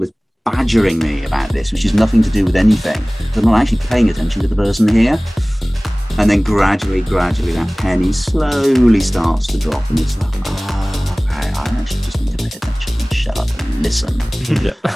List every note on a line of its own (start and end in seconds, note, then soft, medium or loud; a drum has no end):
0.53 0.62 F1 medium
0.53 kick loud
0.53 tambourine medium
0.66 0.74 F1 medium
0.77 0.86 F1 medium
0.77 tambourine medium
0.89 closed hi-hat soft
1.02 1.11 F1 medium
1.02 kick loud
1.02 snare loud
1.02 clap loud
1.02 tambourine medium
1.26 1.44 F1 medium
1.26 tambourine medium
1.39 snare soft
1.50 1.68 F1 medium
1.50 kick loud
1.50 tambourine medium
1.74 1.92 F1 medium
1.74 tambourine medium
1.87 snare soft
1.98 2.07 F1 medium
1.98 kick loud
1.98 snare loud
1.98 clap loud
1.98 tambourine medium
2.11 closed hi-hat soft
2.22 2.40 F1 medium
2.22 snare soft
2.22 tambourine medium
2.35 closed hi-hat soft
2.47 2.56 F1 medium
2.47 kick loud
2.47 tambourine medium
2.59 2.68 F1 medium
2.59 clap soft
2.59 closed hi-hat soft
2.71 2.80 F1 medium
2.71 snare medium
2.71 tambourine medium
2.84 snare medium
2.84 tambourine medium
2.95 3.04 F1 medium
2.95 kick loud
2.95 clap loud
3.08 snare loud
3.08 tambourine medium
3.19 3.37 F1 medium
3.19 tambourine medium
3.32 snare soft
3.44 3.61 F1 medium
3.44 kick loud
3.44 tambourine medium
3.55 kick medium
3.55 snare medium
3.68 3.86 F1 loud
3.68 tambourine medium
3.80 snare medium
3.92 4.01 F1 medium
3.92 kick loud
3.92 snare loud
3.92 clap loud
3.92 tambourine medium
4.16 4.34 F1 medium
4.16 tambourine medium
4.29 snare soft
4.40 4.49 F1 medium
4.40 kick loud
4.40 tambourine medium
4.53 4.61 F1 medium
4.65 4.74 F1 medium
4.65 tambourine medium
4.77 closed hi-hat soft
4.88 4.98 F1 medium
4.88 kick loud
4.88 snare loud
4.88 clap loud
4.88 tambourine medium
5.13 5.31 F1 medium
5.13 tambourine medium
5.25 snare soft
5.37 5.55 F1 medium
5.37 kick loud
5.37 tambourine medium
5.61 5.79 F1 loud
5.61 tambourine medium
5.74 snare soft
5.85 5.95 F1 medium
5.85 kick loud
5.85 snare loud
5.85 clap loud
5.85 tambourine medium
5.98 closed hi-hat soft
6.10 6.28 F1 loud
6.10 snare soft
6.10 tambourine medium
6.22 closed hi-hat soft
6.34 6.43 F1 loud
6.34 kick loud
6.34 tambourine medium
6.46 6.55 F1 medium
6.46 clap soft
6.46 closed hi-hat soft
6.58 6.67 F1 medium
6.58 tambourine medium
6.82 6.91 F1 medium
6.82 kick loud
6.82 snare loud
6.82 clap loud
6.82 tambourine medium
7.06 7.24 F1 medium
7.06 tambourine medium
7.19 snare soft
7.31 7.48 F1 medium
7.31 kick loud
7.31 snare medium
7.31 tambourine medium
7.37 snare medium
7.37 tambourine medium
7.43 kick medium
7.43 snare medium
7.43 tambourine medium
7.49 snare medium
7.49 tambourine medium
7.55 7.73 F1 loud
7.55 tambourine medium
7.67 snare soft
7.79 7.97 F1 medium
7.79 kick loud
7.79 snare loud
7.79 clap loud
7.79 tambourine medium
8.03 8.21 F1 medium
8.03 tambourine medium
8.27 8.36 G1 loud
8.27 kick loud
8.27 closed hi-hat soft
8.27 tambourine medium
8.27 shaker soft
8.40 8.48 G1 medium
8.40 closed hi-hat soft
8.52 8.61 G1 medium
8.52 open hi-hat medium
8.52 tambourine medium
8.52 shaker medium
8.63 closed hi-hat soft
8.63 shaker soft
8.75 8.85 G1 medium
8.75 kick loud
8.75 snare loud
8.75 clap loud
8.75 closed hi-hat soft
8.75 tambourine medium
8.75 shaker soft
8.88 closed hi-hat soft
9.00 9.18 G1 medium
9.00 open hi-hat loud
9.00 tambourine medium
9.00 shaker medium
9.13 snare medium
9.13 closed hi-hat soft
9.13 shaker soft
9.24 9.42 G1 medium
9.24 kick loud
9.24 closed hi-hat soft
9.24 tambourine medium
9.24 shaker soft
9.37 closed hi-hat soft
9.48 9.66 G1 medium
9.48 open hi-hat loud
9.48 tambourine medium
9.48 shaker medium
9.60 snare soft
9.60 closed hi-hat soft
9.60 shaker soft
9.72 9.82 G1 medium
9.72 kick loud
9.72 snare loud
9.72 clap loud
9.72 closed hi-hat soft
9.72 tambourine medium
9.72 shaker soft
9.85 closed hi-hat soft
9.97 10.15 G1 medium
9.97 snare soft
9.97 open hi-hat loud
9.97 tambourine medium
9.97 shaker medium
10.09 closed hi-hat soft
10.09 shaker soft
10.21 10.30 G1 loud
10.21 kick loud
10.21 closed hi-hat soft
10.21 tambourine medium
10.21 shaker soft
10.33 10.42 G1 medium
10.33 clap soft
10.33 closed hi-hat soft
10.45 10.54 G1 loud
10.45 snare loud
10.45 open hi-hat medium
10.45 tambourine medium
10.45 shaker medium
10.57 snare loud
10.57 closed hi-hat soft
10.57 tambourine medium
10.57 shaker soft
10.69 10.78 G1 medium
10.69 kick loud
10.69 snare loud
10.69 clap loud
10.69 closed hi-hat soft
10.69 tambourine medium
10.81 snare loud
10.81 closed hi-hat soft
10.81 tambourine medium
10.94 11.11 G1 medium
10.94 open hi-hat loud
10.94 tambourine medium
10.94 shaker medium
11.06 snare soft
11.06 closed hi-hat soft
11.06 shaker soft
11.17 11.36 G1 medium
11.17 kick loud
11.17 closed hi-hat soft
11.17 tambourine medium
11.17 shaker soft
11.30 kick medium
11.30 snare medium
11.30 closed hi-hat soft
11.42 11.60 G1 medium
11.42 open hi-hat loud
11.42 tambourine medium
11.42 shaker medium
11.54 snare medium
11.54 closed hi-hat soft
11.54 shaker soft
11.66 11.75 G1 medium
11.66 kick loud
11.66 snare loud
11.66 clap loud
11.66 closed hi-hat soft
11.66 tambourine medium
11.66 shaker soft
11.79 closed hi-hat soft
11.90 12.08 G1 loud
11.90 open hi-hat loud
11.90 tambourine medium
11.90 shaker medium
12.03 snare soft
12.03 closed hi-hat soft
12.03 shaker soft
12.14 12.24 A#1 loud
12.14 kick loud
12.14 closed hi-hat medium
12.14 tambourine medium
12.14 shaker soft
12.27 12.36 A#1 medium
12.27 closed hi-hat soft
12.39 12.48 A#1 loud
12.39 open hi-hat medium
12.39 tambourine medium
12.39 shaker medium
12.51 closed hi-hat medium
12.51 closed hi-hat soft
12.51 shaker soft
12.63 12.72 A#1 medium
12.63 kick loud
12.63 snare loud
12.63 clap loud
12.63 closed hi-hat medium
12.63 tambourine medium
12.63 shaker soft
12.75 closed hi-hat soft
12.87 13.05 A#1 medium
12.87 open hi-hat loud
12.87 tambourine medium
12.87 shaker medium
12.99 snare soft
12.99 closed hi-hat medium
12.99 shaker soft
13.11 13.29 A#1 medium
13.11 kick loud
13.11 closed hi-hat medium
13.11 tambourine medium
13.11 shaker soft
13.24 closed hi-hat soft
13.35 13.53 A#1 loud
13.35 open hi-hat loud
13.35 tambourine medium
13.35 shaker medium
13.48 snare soft
13.48 closed hi-hat medium
13.48 shaker soft
13.59 13.69 A#1 medium
13.59 kick loud
13.59 snare loud
13.59 clap loud
13.59 closed hi-hat medium
13.59 tambourine medium
13.59 shaker soft
13.72 closed hi-hat soft
13.84 14.02 A#1 loud
13.84 open hi-hat loud
13.84 tambourine medium
13.84 shaker medium
13.96 closed hi-hat soft
13.96 shaker soft
14.08 14.17 A#1 loud
14.08 kick loud
14.08 closed hi-hat medium
14.08 tambourine medium
14.08 shaker soft
14.20 14.29 A#1 medium
14.20 clap soft
14.20 closed hi-hat soft
14.32 14.41 A#1 medium
14.32 open hi-hat loud
14.32 tambourine medium
14.32 shaker medium
14.45 closed hi-hat medium
14.45 shaker soft
14.56 14.66 A#1 medium
14.56 kick loud
14.56 snare loud
14.56 clap loud
14.56 closed hi-hat medium
14.56 tambourine medium
14.56 shaker soft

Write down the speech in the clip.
this badgering me about this which is nothing to do with anything because i'm not actually paying attention to the person here and then gradually, gradually, that penny slowly starts to drop, and it's like, ah, oh, okay, I actually just need to pay attention and shut up and listen, yeah.